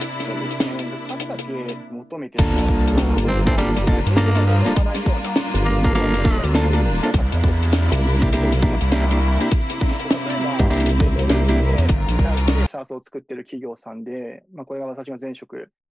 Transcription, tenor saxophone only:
3.28 C4
3.47 C4
3.58 G3
3.76 G3
4.16 A#3
4.46 F3
4.66 F3
5.65 A#3
5.84 A#3
5.95 A#3

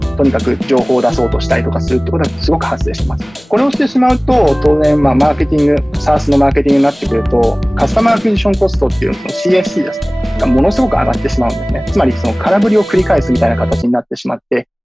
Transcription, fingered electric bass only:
0.02 E2
1.13 B1
1.50 E2
1.87 E2
2.99 D2
4.10 A1
5.03 D2
5.95 G1
7.06 D2
7.43 G1
7.79 B1
8.54 B1
8.90 A1
10.02 E1
10.95 A1
11.88 E2
12.99 B1
13.35 E2
13.72 E2

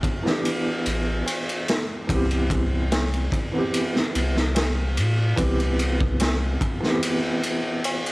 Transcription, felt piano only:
Already playing: E3 B3 D4 G4
0.23 E3 B3
0.28 D4 G4
2.07 E3 B3
2.12 C4 G4
3.52 E3 B3
3.56 C4 G4
5.36 E3 B3
5.41 C4 G4
6.80 E3 B3
6.86 C4 G4

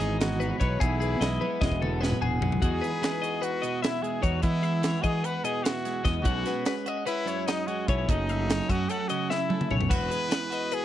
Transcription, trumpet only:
Already playing: G#4
0.20 F#4
0.59 B4
0.81 E4
2.62 G#4
3.44 F#4
3.82 E4
4.03 G#4
4.24 F#4
4.43 E4
5.02 G#4
5.25 B4
5.44 G#4
5.63 F#4
6.22 F#4
7.07 E4
7.47 D#4
7.67 F#4
7.87 E4
8.09 D#4
8.70 F#4
8.89 A4
9.08 F#4
9.31 E4
9.90 B4
10.74 G#4

